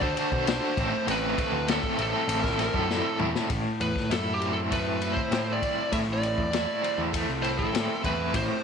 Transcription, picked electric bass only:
0.00 0.13 D2 medium
0.32 0.58 B1 medium
0.77 0.91 A1 medium
1.07 1.34 A1 loud
1.52 1.79 D2 medium
1.98 2.11 A1 medium
2.27 2.68 A1 loud
2.74 3.01 F#2 medium
3.20 3.33 E2 medium
3.50 3.63 A1 loud
3.80 3.93 E2 medium
4.10 5.17 F#2 medium
5.31 5.58 A2 medium
5.92 6.05 A2 loud
6.07 6.34 A1 medium
6.38 6.64 E2 medium
6.98 7.25 E2 medium
7.28 7.59 C2 medium
7.59 7.72 A1 medium
7.74 7.87 A2 medium
8.04 8.31 E2 loud
8.34 8.47 A1 loud

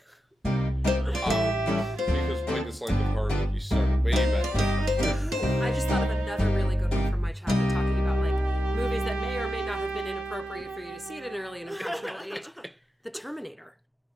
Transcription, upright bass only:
0.44 1.10 C2 medium
1.26 1.92 A1 medium
2.08 2.74 D2 medium
2.90 3.56 G1 medium
3.71 4.38 C2 medium
4.54 5.25 G1 medium
5.42 6.19 C2 medium
6.39 7.25 G1 medium
7.47 12.01 C2 medium

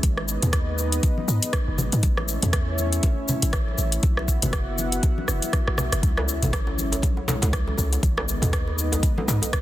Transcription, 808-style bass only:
0.03 0.38 G#1 loud
0.43 1.00 D#2 medium
1.28 1.40 G#2 loud
1.68 1.80 F#1 loud
1.78 1.90 G#1 medium
1.93 2.01 G#2 medium
2.03 2.38 A1 loud
2.43 3.00 E2 medium
3.43 3.75 A1 loud
3.78 3.99 A1 loud
4.03 4.38 B1 loud
4.43 5.00 F#1 loud
5.28 5.40 F#1 loud
5.68 5.80 A1 loud
5.78 5.90 B1 medium
5.92 6.01 F#1 medium
6.03 6.38 C#2 loud
6.42 7.00 G#1 medium
7.43 7.75 C#2 loud
7.78 7.99 C#2 loud
8.03 8.38 G#1 loud
8.42 9.00 D#2 medium
9.28 9.40 G#2 loud

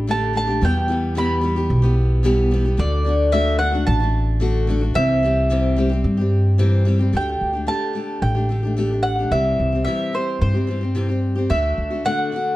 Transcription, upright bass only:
0.00 0.58 A1 medium
0.62 1.66 E2 medium
1.70 2.75 B1 medium
2.79 3.83 D2 medium
3.87 4.92 A1 loud
4.96 6.01 C2 medium
6.04 7.09 G2 medium
7.13 7.39 D2 medium
7.41 7.67 D2 medium
8.22 9.27 A1 medium
9.31 9.57 C2 medium
9.59 9.85 C2 medium
10.41 11.46 G2 medium
11.51 11.76 D2 medium
11.78 12.04 D2 medium

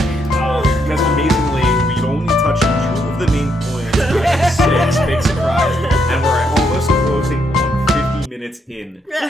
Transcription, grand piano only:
0.00 0.96 F3 medium
0.00 0.96 C4 medium
0.00 0.97 E4 medium
0.00 0.28 D5 medium
0.00 0.34 D6 loud
0.30 0.63 C5 medium
0.30 0.62 C6 medium
0.63 0.96 C5 medium
0.63 0.95 C6 loud
0.97 1.27 F3 medium
0.97 1.27 C4 soft
0.97 1.28 E4 medium
0.97 1.29 B4 medium
0.97 1.31 B5 medium
1.29 1.62 A4 medium
1.29 1.64 A5 medium
1.62 2.26 B4 medium
1.62 2.30 B5 loud
2.28 2.37 D5 medium
2.28 2.36 D6 loud
2.61 3.06 C3 medium
2.61 3.06 A3 soft
2.61 3.06 B3 medium
2.61 4.23 E5 medium
2.61 4.22 E6 medium
4.59 6.86 B2 medium
4.59 6.86 E3 medium
4.59 5.55 D5 medium
4.59 5.61 D6 loud
5.57 5.89 C5 medium
5.57 5.88 C6 medium
5.90 6.22 B4 medium
5.90 6.25 B5 medium
6.23 6.55 A4 medium
6.23 6.58 A5 medium
6.56 6.88 G#4 medium
6.56 6.90 G#5 medium
6.89 8.26 E3 medium
6.89 8.26 G3 medium
6.89 8.26 C4 medium
6.89 7.52 C5 medium
6.89 7.53 C6 loud
7.54 7.87 C5 medium
7.54 7.86 C6 loud
7.87 8.26 E5 medium
7.87 8.26 E6 loud

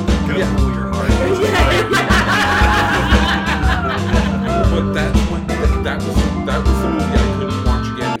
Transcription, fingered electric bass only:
0.08 0.32 E2 medium
0.41 0.53 B1 medium
0.58 0.82 C2 medium
0.91 1.03 E2 medium
1.09 1.33 G2 medium
1.42 1.54 G2 medium
1.59 1.83 A2 medium
1.92 2.04 C3 medium
2.10 2.34 A2 medium
2.43 2.55 F1 medium
2.61 2.85 G1 medium
2.94 3.06 B1 medium
3.12 3.36 D2 medium
3.46 3.57 D2 medium
3.63 3.86 E2 medium
3.96 4.08 G2 medium
4.13 4.37 E2 medium
4.46 4.58 C2 medium
4.64 4.88 G1 medium
4.96 5.08 B1 medium
5.14 5.38 D2 medium
5.47 5.59 D2 medium
5.65 5.89 E2 medium
5.97 6.09 G2 medium
6.15 6.39 E2 medium
6.49 6.60 C2 medium
6.66 6.90 C2 medium
6.99 7.10 E2 medium
7.15 7.40 G2 medium
7.50 7.61 G2 medium
7.66 7.90 A2 medium
8.01 8.12 C3 medium

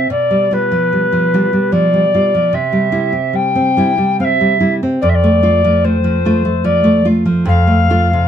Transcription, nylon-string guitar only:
0.10 2.50 B2 soft
0.31 0.50 G3 soft
0.51 0.70 G3 soft
0.51 0.71 F4 soft
0.71 1.04 F3 soft
0.93 1.25 G3 soft
1.12 1.45 F3 soft
1.34 1.51 G3 soft
1.34 1.52 F4 soft
1.53 1.85 G3 soft
1.72 2.05 F3 soft
1.94 2.13 G3 soft
2.14 2.32 G3 soft
2.14 2.32 F4 soft
2.35 2.55 F3 soft
2.53 4.98 C3 soft
2.72 2.91 G3 soft
2.92 3.12 G3 soft
2.92 3.12 E4 soft
3.12 3.48 C4 soft
3.33 3.69 G3 soft
3.55 3.90 C4 soft
3.77 3.97 G3 soft
3.77 3.97 E4 soft
3.98 4.32 G3 soft
4.20 4.53 C4 soft
4.41 4.59 G3 soft
4.60 4.79 G3 soft
4.60 4.79 E4 soft
4.83 5.03 C4 soft
5.03 7.43 F2 medium
5.24 5.42 A3 soft
5.43 5.61 A3 soft
5.43 5.62 F4 soft
5.64 5.96 F3 soft
5.84 6.16 A3 soft
6.04 6.36 F3 soft
6.25 6.43 A3 soft
6.25 6.43 F4 soft
6.45 6.77 A3 soft
6.64 6.97 F3 soft
6.84 7.04 A3 soft
7.05 7.24 A3 soft
7.05 7.24 F4 soft
7.26 7.47 F3 soft
7.45 8.28 F2 medium
7.67 7.89 A3 soft
7.90 8.11 A3 soft
7.90 8.11 F4 soft
8.13 8.28 C3 soft

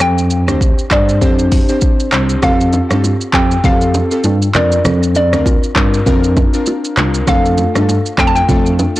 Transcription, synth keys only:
0.48 0.69 C4 medium
0.48 0.69 D4 medium
0.48 0.70 G4 medium
0.48 0.70 C5 medium
0.91 1.15 C4 medium
0.91 1.15 D4 medium
0.91 1.15 G4 medium
0.91 1.15 C5 medium
1.21 1.65 C4 loud
1.21 1.65 D4 medium
1.21 1.65 G4 medium
1.21 1.65 C5 loud
1.69 2.09 C4 medium
1.69 2.09 D4 medium
1.69 2.09 G4 medium
1.69 2.09 C5 medium
2.12 2.40 C4 medium
2.12 2.41 D4 medium
2.12 2.41 G4 medium
2.12 2.41 C5 medium
2.42 2.86 C4 loud
2.42 2.86 F4 medium
2.42 2.86 G4 medium
2.42 2.86 A4 loud
2.90 3.12 C4 medium
2.90 3.12 F4 medium
2.90 3.12 G4 medium
2.90 3.12 A4 medium
3.33 3.57 C4 medium
3.33 3.57 F4 medium
3.33 3.58 G4 medium
3.33 3.58 A4 medium
3.64 4.07 C4 loud
3.64 4.07 F4 medium
3.64 4.08 G4 medium
3.64 4.08 A4 loud
4.11 4.33 C4 medium
4.11 4.33 F4 medium
4.11 4.33 G4 medium
4.11 4.33 A4 medium
4.54 4.79 C4 medium
4.54 4.79 D4 medium
4.54 4.79 F4 medium
4.54 4.79 A#4 medium
5.33 5.54 C4 medium
5.33 5.54 D4 medium
5.33 5.54 F4 medium
5.33 5.55 A#4 medium
5.76 6.00 C4 medium
5.76 6.00 D4 medium
5.76 6.00 F4 medium
5.76 6.00 A#4 medium
6.06 6.50 C4 loud
6.06 6.50 D4 medium
6.06 6.50 F4 medium
6.06 6.50 A#4 loud
6.54 6.94 C4 medium
6.54 6.94 D4 medium
6.54 6.94 F4 medium
6.54 6.94 A#4 medium
6.97 7.25 C4 medium
6.97 7.25 D4 medium
6.97 7.25 F4 medium
6.97 7.26 A#4 medium
7.27 7.71 A3 loud
7.27 7.71 D4 medium
7.27 7.71 F4 medium
7.27 7.71 A4 loud
7.75 7.97 A3 medium
7.75 7.97 D4 medium
7.75 7.97 F4 medium
7.75 7.97 A4 medium
8.18 8.42 A3 medium
8.18 8.42 D4 medium
8.18 8.42 F4 medium
8.18 8.42 A4 medium
8.48 8.92 A3 loud
8.48 8.92 D4 medium
8.48 8.92 F4 medium
8.48 8.93 A4 loud

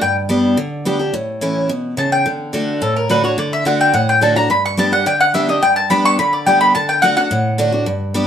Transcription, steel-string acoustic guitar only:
0.01 0.55 G2 medium
0.29 0.56 G3 medium
0.29 0.56 B3 medium
0.29 0.56 D4 medium
0.29 0.57 G4 medium
0.57 1.11 D3 medium
0.85 0.99 G3 medium
0.85 1.00 B3 medium
0.85 1.00 D4 medium
0.85 0.98 G4 medium
0.99 1.13 D4 medium
0.99 1.13 G4 medium
1.14 1.67 A2 medium
1.41 1.68 E3 medium
1.41 1.68 A3 medium
1.41 1.69 C#4 medium
1.41 1.69 E4 medium
1.69 1.96 B2 medium
1.97 2.24 C#3 medium
2.26 2.52 D3 medium
2.53 2.80 D3 medium
2.53 2.80 A3 medium
2.53 2.81 D4 medium
2.53 2.81 F#4 loud
2.82 3.35 A2 medium
3.09 3.23 D3 medium
3.09 3.24 A3 medium
3.09 3.24 D4 medium
3.09 3.23 F#4 medium
3.24 3.38 D4 soft
3.24 3.37 F#4 medium
3.38 3.64 D3 medium
3.65 3.92 D3 medium
3.65 3.93 A3 medium
3.65 3.93 D4 loud
3.65 3.93 F#4 medium
3.94 4.47 A2 medium
4.21 4.35 D3 medium
4.21 4.36 A3 medium
4.21 4.36 D4 loud
4.21 4.35 F#4 loud
4.36 4.50 D4 medium
4.36 4.49 F#4 medium
4.50 5.03 G2 medium
4.77 4.92 G3 medium
4.77 4.92 B3 medium
4.77 4.92 D4 loud
4.77 4.91 G4 loud
4.92 5.06 D4 soft
4.92 5.05 G4 medium
5.06 5.60 D3 medium
5.34 5.48 G3 medium
5.34 5.48 B3 medium
5.34 5.48 D4 medium
5.34 5.47 G4 medium
5.48 5.62 D4 soft
5.48 5.62 G4 medium
5.63 6.16 G2 medium
5.90 6.17 G3 medium
5.90 6.17 B3 medium
5.90 6.17 D4 medium
5.90 6.18 G4 medium
6.19 6.72 D3 medium
6.46 6.73 G3 medium
6.46 6.73 B3 medium
6.46 6.74 D4 medium
6.46 6.74 G4 medium
6.75 7.01 D3 medium
7.02 7.16 D3 medium
7.02 7.16 A3 medium
7.02 7.17 D4 medium
7.02 7.15 F#4 loud
7.17 7.30 D4 soft
7.17 7.30 F#4 medium
7.31 7.84 A2 medium
7.58 7.72 D3 medium
7.58 7.72 A3 medium
7.58 7.73 D4 loud
7.58 7.71 F#4 loud
7.72 7.86 D4 soft
7.72 7.86 F#4 medium
7.86 8.27 G2 medium
8.14 8.27 G3 medium
8.14 8.27 B3 medium
8.14 8.27 D4 medium
8.14 8.27 G4 medium

